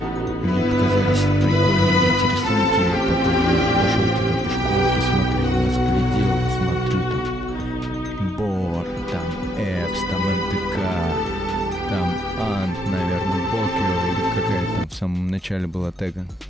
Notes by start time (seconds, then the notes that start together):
Already playing: A1 B3 D#4
0.00 F#4
0.44 G1 B3 E4 B4
0.96 D4
1.47 B3 E4 B4 B5
1.97 B3
2.44 A1 C4 F4 A4 A5
2.93 G4 G5
3.42 D4
3.93 C4
4.42 B1 B3 D#4 G4 G5
5.44 F#3 F#4 F#5
6.48 F#4
7.52 D#4
8.58 E1 E2 G3 B3 G4 B4
9.16 F#3
9.75 G3 B3 G4 B4 B5
10.77 A3 A4 A5
11.24 G3
11.72 B3 G4 G5
12.21 B3
12.69 A1 C4 G4 A4 A5
14.66 A3 B3 D#4